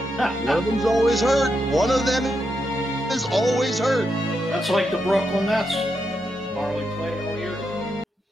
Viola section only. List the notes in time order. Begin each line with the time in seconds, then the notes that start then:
Already playing: F3 C#4
3.24 F#3 C#4
3.66 E3
4.90 A3 C#4
5.73 A3
6.56 G#3 C4
7.39 A#3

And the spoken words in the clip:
one of them's always hurt. One of them is always hurt. That's like the Brooklyn Nets. Harley played all year together.